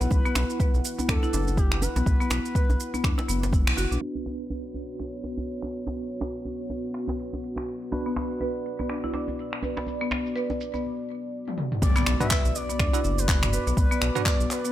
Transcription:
Already playing: E4 B4 F#5
0.01 B1 B3, shaker
0.11 B1 B4, kick, djembe tone, shaker
0.25 B3, shaker
0.35 B1, finger snap, djembe slap, djembe tone, shaker
0.50 shaker
0.60 B4, kick, djembe tone, shaker
0.74 B1, shaker
0.85 shaker
0.99 B3, djembe tone, shaker
1.09 E2 D4 A4, finger snap, kick, shaker
1.23 E4, djembe tone, shaker
1.33 F#1 D4, djembe slap, shaker
1.48 djembe tone, shaker
1.57 G4, kick, shaker
1.72 finger snap, shaker
1.82 B4, djembe tone, shaker
1.96 B1 B3, djembe slap, shaker
2.06 B1, kick, djembe tone, shaker
2.21 B3, shaker
2.30 B1, finger snap, djembe slap, djembe tone, shaker
2.45 shaker
2.55 B4, kick, shaker
2.69 B1, djembe tone, shaker
2.80 shaker
2.94 B3, djembe tone, shaker
3.04 E2 D4, finger snap, kick, shaker
3.18 E4, djembe slap, djembe tone, shaker
3.29 F#1 B3, shaker
3.43 djembe slap, shaker
3.53 kick, djembe tone, shaker
3.67 B1, finger snap, shaker
3.77 F#1 F#4, djembe tone, shaker
3.91 B1 D4, shaker
4.01 B3 D4 F#4 B4 C#5
4.15 djembe tone
4.26 finger snap, djembe slap
4.50 djembe tone, shaker
4.75 djembe tone, shaker
4.90 shaker
4.99 finger snap, djembe tone
5.24 djembe slap, shaker
5.37 djembe tone, shaker
5.48 shaker
5.62 finger snap, djembe tone
5.73 shaker
5.87 djembe slap, djembe tone
5.97 shaker
6.11 shaker
6.21 finger snap, djembe slap, djembe tone
6.36 shaker
6.45 djembe tone, shaker
6.60 shaker
6.70 djembe tone, shaker
6.85 shaker
6.94 finger snap
7.08 djembe slap, djembe tone
7.19 shaker
7.33 djembe tone, shaker
7.44 shaker
7.56 finger snap, djembe tone
7.68 shaker
7.82 shaker
7.92 B3 D4 F#4 B4 D5, djembe tone, shaker
8.06 B3, shaker
8.16 finger snap, djembe slap, djembe tone, shaker
8.31 shaker
8.41 B4, djembe tone, shaker
8.55 shaker
8.66 shaker
8.79 B3, djembe tone, shaker
8.89 D4, finger snap, shaker
9.04 E4, djembe tone, shaker
9.13 D4, djembe slap, shaker
9.28 djembe tone, shaker
9.39 shaker
9.53 finger snap, shaker
9.63 B4, djembe tone, shaker
9.77 B3, djembe slap, shaker
9.87 djembe tone, shaker
10.01 B3, shaker
10.11 finger snap, djembe slap, djembe tone, shaker
10.26 shaker
10.36 B4, shaker
10.50 djembe tone, shaker
10.61 shaker
10.74 B3, djembe tone, shaker
11.48 high tom
11.58 mid tom
11.72 mid tom
11.82 B1 B3 F#4 D5, kick, impact, shaker
11.96 B3, clap, shaker
12.06 B1, finger snap, shaker
12.21 B3 D4 F#4 B4 E5, mid tom, shaker
12.31 B4, kick, clap, shaker
12.45 B1, shaker
12.55 D5, shaker
12.69 B3, shaker
12.79 E2 D4, finger snap, kick, shaker
12.93 B3 D4 E4 F#4 B4, shaker
13.04 F#1 D4, shaker
13.18 B4, shaker
13.28 kick, clap, shaker
13.43 finger snap, mid tom, shaker
13.53 B4, shaker
13.67 B1 B3, shaker
13.77 B1 B4, kick, shaker
13.91 B3, shaker
14.02 B1, finger snap, shaker
14.15 B3 D4 F#4 B4 D5, mid tom, shaker
14.26 B4, kick, clap, shaker
14.40 B1, shaker
14.51 B4, clap, shaker
14.65 B3, shaker

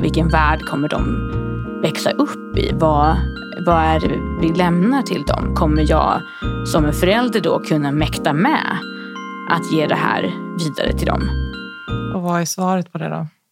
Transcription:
Already playing: C2 G3 A#3 C4 D#4 A#4
0.29 G6 G7
0.63 F6 F7
0.96 A#1 G3 A#3 C4 D#4 A#4 D#6 D#7
1.30 A#1 G#3 A#3 D#4 F4 A#4
1.64 G#3 A#3 D#4 F4 A#4
2.54 A#1
2.68 C2 G3 A#3 C4 D#4 A#4
3.03 G6 G7
3.36 F6 F7
3.71 D#2 C6 C7
4.03 D2 F3 G#3 C4 D4 G#4
4.37 D2 F3 G#3 C4 D4 G#4
5.27 A#1
5.39 C2 G3 A#3 C4 D#4 A#4
5.76 G6 G7
6.10 F6 F7
6.42 A#1 G3 A#3 C4 D#4 A#4 D#6 D#7
6.75 A#1 G#3 A#3 D#4 F4 A#4
7.10 G#3 A#3 D#4 F4 A#4
7.99 A#1
8.13 G3 A#3 C4 D#4 A#4
8.47 G6 G7
8.82 F6 F7
9.16 C6 C7
9.48 F3 G#3 C4 D4 G#4
9.83 F3 G#3 C4 D4 G#4
10.85 C2 G3 A#3 C4 D#4 A#4
11.20 G6 G7
11.53 F6 F7
11.87 A#1 G3 A#3 C4 D#4 A#4 D#6 D#7

